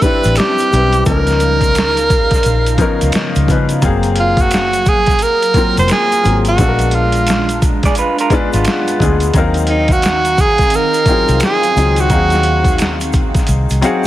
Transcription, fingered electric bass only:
0.03 muted fingered electric bass stroke medium
0.25 0.37 A1 loud
0.73 1.04 B1 medium
1.07 2.27 C#2 loud
2.46 2.77 A#1 medium
2.79 muted fingered electric bass stroke soft
3.02 3.13 C#2 medium
3.36 3.47 C#2 medium
3.49 3.85 C#3 medium
3.83 5.04 F#1 loud
5.55 muted fingered electric bass stroke medium
5.78 5.89 F1 medium
6.25 6.56 G#1 medium
6.59 7.79 A#1 loud
8.31 muted fingered electric bass stroke soft
8.54 8.65 G#1 loud
9.01 9.32 D2 loud
9.35 10.55 D#2 loud
11.06 muted fingered electric bass stroke medium
11.29 11.40 C2 medium
11.76 12.07 C#2 medium
12.11 13.31 D#2 loud
13.48 13.68 C2 loud
13.70 13.82 C2 medium

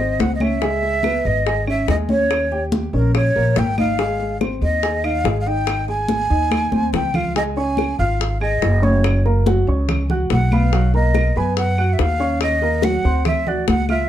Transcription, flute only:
0.00 0.22 D#5 medium
0.21 0.34 F#5 medium
0.35 0.44 D#5 medium
0.42 1.28 E5 loud
1.26 1.68 D#5 medium
1.69 1.88 E5 medium
1.90 1.96 D#5 medium
2.11 2.63 C#5 medium
2.95 3.14 A#4 medium
3.16 3.60 C#5 medium
3.58 3.78 G5 loud
3.79 4.38 F5 loud
4.63 5.06 D#5 medium
5.05 5.40 F5 loud
5.41 5.49 F5 medium
5.47 5.88 G5 loud
5.89 6.90 G#5 loud
6.95 7.17 G5 medium
7.16 7.36 F5 medium
7.37 7.43 D#5 loud
7.58 7.97 G#5 loud
7.99 8.38 F5 medium
8.42 8.85 D#5 medium
8.84 9.26 C#5 medium
10.32 10.55 F#5 medium
10.53 10.95 F5 loud
10.95 11.39 D#5 loud
11.37 11.57 G#5 medium
11.58 11.95 F#5 loud
11.93 12.02 E5 medium
12.01 12.42 F5 loud
12.43 12.86 D#5 loud
12.84 13.26 F#5 medium
13.27 13.49 E5 medium
13.48 13.68 D5 medium
13.69 13.88 F#5 medium
13.90 14.09 E5 medium

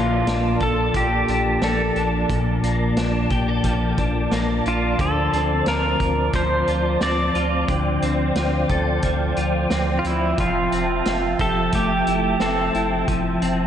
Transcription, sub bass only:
0.00 0.23 A#1 medium
0.27 0.57 A#1 medium
0.61 0.90 A#1 medium
0.95 1.24 A#1 loud
1.28 1.58 A#1 medium
1.62 1.92 A#1 medium
1.96 2.25 A#1 loud
2.30 2.59 A#1 loud
2.63 2.93 A#1 medium
2.97 3.26 A#1 medium
3.31 3.60 A#1 medium
3.64 3.94 A#1 loud
3.98 4.28 A#1 medium
4.32 4.61 A#1 loud
4.66 4.95 A#1 loud
4.99 5.29 D2 medium
5.33 5.62 D2 medium
5.66 5.96 D2 medium
6.00 6.30 D2 loud
6.34 6.63 D2 loud
6.68 6.97 D2 loud
7.02 7.31 D2 medium
7.35 7.65 D2 medium
7.69 7.98 D2 loud
8.02 8.32 D2 medium
8.36 8.66 D2 medium
8.70 8.99 D2 loud
9.03 9.33 D2 loud
9.37 9.67 D2 medium
9.71 10.01 D2 loud
10.05 10.34 D2 medium
10.38 10.68 F1 loud
10.72 11.02 F1 loud
11.06 11.36 F1 medium
11.40 11.69 F1 loud
11.73 12.03 F1 loud
12.07 12.37 F1 medium
12.41 12.70 F1 loud
12.75 13.04 F1 medium
13.08 13.38 F1 medium
13.42 13.67 F1 medium

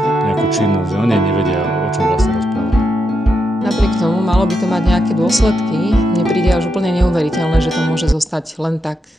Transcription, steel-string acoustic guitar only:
0.00 0.90 F#4 medium
0.00 0.37 A4 medium
0.05 0.57 D3 medium
0.37 0.56 E4 medium
0.57 1.09 D3 medium
0.57 0.73 E4 medium
0.91 1.44 F#4 medium
1.10 1.63 D3 medium
1.10 2.00 E4 medium
1.45 2.18 F#4 medium
1.64 2.18 D3 medium
1.64 2.16 D4 soft
2.00 2.11 A4 medium
2.18 2.71 A2 medium
2.18 3.79 G4 medium
2.55 2.72 C#4 soft
2.72 3.26 A2 medium
2.72 3.08 C#4 soft
3.09 3.61 C#4 soft
3.26 3.78 A2 medium
3.61 3.71 B3 soft
3.71 4.33 C#4 soft
3.79 4.31 A2 medium
3.79 6.47 G3 soft
4.32 4.84 A2 medium
4.32 4.50 E4 soft
4.50 5.38 G4 soft
4.68 5.20 C#4 soft
4.85 5.37 A2 medium
5.20 5.29 B3 soft
5.29 5.72 C#4 soft
5.39 5.90 A2 medium
5.39 5.92 G4 soft
5.74 6.44 C#4 soft
5.91 6.46 A2 medium
5.91 6.25 E4 medium
6.25 7.32 G4 medium
6.46 6.98 E2 medium
6.46 6.82 D4 medium
6.82 7.52 D4 soft
6.98 7.52 E2 medium
7.33 8.12 G4 medium
7.52 8.06 E2 medium
7.52 7.71 B3 soft
7.71 7.87 D4 soft
7.89 8.12 D4 soft
8.07 8.12 E2 medium

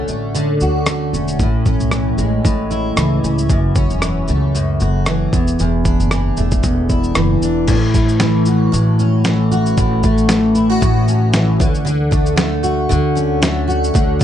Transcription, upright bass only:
0.09 0.57 A1 medium
0.61 1.10 D2 medium
1.13 1.38 E1 medium
1.39 1.77 A1 loud
1.80 2.15 B1 medium
2.18 2.42 A1 medium
2.45 2.93 A1 loud
2.97 3.21 C#2 medium
3.24 3.48 C#2 medium
3.50 3.87 F#1 medium
3.91 4.26 E1 medium
4.29 4.77 C#2 medium
4.82 5.30 F#1 loud
5.33 5.57 E1 medium
5.60 5.97 E1 medium
6.00 6.35 F#1 medium
6.37 6.62 E1 loud
6.64 7.12 E1 loud
7.17 7.40 F#1 loud
7.42 7.66 E1 medium
7.68 8.69 A1 loud
8.73 9.74 A1 loud
9.78 10.78 A1 loud
10.82 11.57 A1 loud
11.60 12.87 D2 medium
12.92 13.92 D2 loud
13.95 14.24 D2 loud

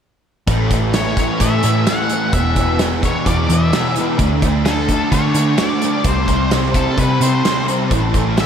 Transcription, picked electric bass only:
0.47 1.29 A1 medium
1.40 1.61 A2 medium
1.64 1.85 A2 medium
2.33 3.15 E1 loud
3.26 3.47 E2 medium
3.49 3.70 E2 loud
4.19 5.01 D2 medium
5.12 5.33 D3 medium
5.35 5.55 D3 medium
6.05 6.87 C2 medium
6.97 7.18 C3 medium
7.21 7.41 C3 medium
7.91 8.45 A1 medium

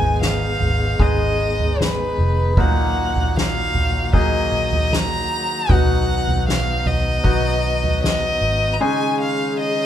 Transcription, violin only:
0.00 0.21 G#5 medium
0.23 1.03 F5 medium
1.02 1.83 D#5 medium
1.81 2.61 B4 medium
2.60 3.38 F#5 medium
3.37 4.14 F5 medium
4.16 4.95 D#5 medium
4.93 5.73 A#5 loud
5.71 6.48 F#5 medium
6.48 6.88 F5 medium
6.87 8.03 D#5 medium
8.04 8.75 D#5 medium
8.74 8.83 A#5 medium
8.81 9.20 G#5 medium
9.21 9.57 F5 medium
9.60 9.85 D#5 medium

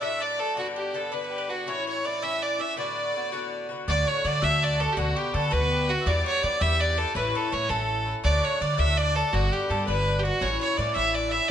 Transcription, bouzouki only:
0.01 0.39 A2 soft
0.01 0.39 F#3 medium
0.01 0.38 A3 medium
0.01 0.37 D4 medium
0.38 0.56 F#3 soft
0.38 0.57 A3 soft
0.38 0.56 D4 soft
0.56 0.92 G2 medium
0.56 0.93 D3 medium
0.56 0.94 B3 medium
0.56 0.94 D4 medium
0.93 1.11 G2 soft
0.93 1.12 D3 medium
0.93 1.11 B3 medium
0.93 1.10 D4 medium
1.12 1.50 G2 medium
1.12 1.50 D3 medium
1.12 1.49 B3 medium
1.12 1.48 D4 medium
1.49 1.67 D3 soft
1.49 1.67 B3 soft
1.49 1.67 D4 soft
1.66 2.03 A2 medium
1.66 2.03 E3 medium
1.66 2.05 C#4 medium
1.66 2.05 E4 medium
2.04 2.22 A2 medium
2.04 2.22 E3 medium
2.04 2.22 C#4 medium
2.04 2.21 E4 medium
2.22 2.60 A2 medium
2.22 2.60 E3 medium
2.22 2.58 C#4 medium
2.22 2.57 E4 medium
2.59 2.77 E3 soft
2.59 2.77 C#4 soft
2.59 2.77 E4 soft
2.76 3.13 A2 medium
2.76 3.15 D3 medium
2.76 3.15 B3 medium
2.76 3.16 F#4 medium
3.14 3.32 A2 medium
3.14 3.32 D3 medium
3.14 3.31 B3 medium
3.14 3.31 F#4 medium
3.32 3.71 A2 medium
3.32 3.71 D3 medium
3.32 3.69 B3 medium
3.32 3.69 F#4 medium
3.69 3.87 D3 medium
3.69 3.88 B3 soft
3.69 3.87 F#4 medium
3.88 4.23 A2 medium
3.88 4.24 D3 medium
3.88 4.25 A3 medium
3.88 4.26 F#4 medium
4.25 4.43 A2 medium
4.25 4.42 D3 medium
4.25 4.42 A3 medium
4.25 4.41 F#4 medium
4.42 4.80 A2 medium
4.42 4.80 D3 medium
4.42 4.80 A3 medium
4.42 4.78 F#4 medium
4.80 4.96 D3 soft
4.80 4.98 A3 soft
4.80 4.97 F#4 soft
4.97 5.32 B2 medium
4.97 5.33 D3 medium
4.97 5.34 B3 medium
4.97 5.35 F#4 medium
5.34 5.52 B2 medium
5.34 5.52 D3 medium
5.34 5.51 B3 medium
5.34 5.50 F#4 medium
5.51 5.90 B2 medium
5.51 5.89 D3 medium
5.51 5.88 B3 medium
5.51 5.87 F#4 medium
5.88 6.06 D3 soft
5.88 6.06 B3 soft
5.88 6.06 F#4 medium
6.06 6.41 G2 medium
6.06 6.42 E3 medium
6.06 6.43 B3 medium
6.06 6.44 G4 medium
6.42 6.61 G2 medium
6.42 6.61 E3 medium
6.42 6.60 B3 medium
6.42 6.59 G4 medium
6.61 6.99 G2 medium
6.61 6.98 E3 medium
6.61 6.98 B3 medium
6.61 6.96 G4 medium
6.97 7.14 E3 soft
6.97 7.15 B3 soft
6.97 7.15 G4 soft
7.14 7.49 A2 medium
7.14 7.51 E3 medium
7.14 7.51 C#4 medium
7.14 7.52 E4 medium
7.51 7.69 A2 medium
7.51 7.69 E3 medium
7.51 7.68 C#4 medium
7.51 7.68 E4 medium
7.69 8.07 A2 medium
7.69 8.07 E3 medium
7.69 8.06 C#4 medium
7.69 8.04 E4 medium
8.06 8.24 E3 soft
8.06 8.24 C#4 soft
8.06 8.24 E4 medium
8.23 8.59 A2 medium
8.23 8.60 F#3 medium
8.23 8.60 A3 medium
8.23 8.61 D4 medium
8.60 8.78 A2 medium
8.60 8.78 F#3 medium
8.60 8.77 A3 medium
8.60 8.77 D4 medium
8.78 9.16 A2 medium
8.78 9.16 F#3 medium
8.78 9.15 A3 medium
8.78 9.13 D4 medium
9.14 9.32 F#3 soft
9.14 9.33 A3 medium
9.14 9.33 D4 medium
9.32 9.67 G2 medium
9.32 9.68 D3 medium
9.32 9.69 B3 medium
9.32 9.70 D4 medium
9.69 9.87 G2 medium
9.69 9.87 D3 medium
9.69 9.86 B3 medium
9.69 9.86 D4 medium
9.87 10.25 G2 medium
9.87 10.24 D3 medium
9.87 10.24 B3 medium
9.87 10.22 D4 medium
10.23 10.41 D3 soft
10.23 10.41 B3 medium
10.23 10.41 D4 medium
10.40 10.76 A2 medium
10.40 10.77 E3 medium
10.40 10.78 C#4 medium
10.40 10.79 E4 medium
10.77 10.95 A2 medium
10.77 10.94 E3 medium
10.77 10.94 C#4 medium
10.77 10.93 E4 medium
10.94 11.33 A2 medium
10.94 11.32 E3 medium
10.94 11.31 C#4 medium
10.94 11.30 E4 medium
11.31 11.49 E3 soft
11.31 11.49 C#4 soft
11.31 11.49 E4 soft

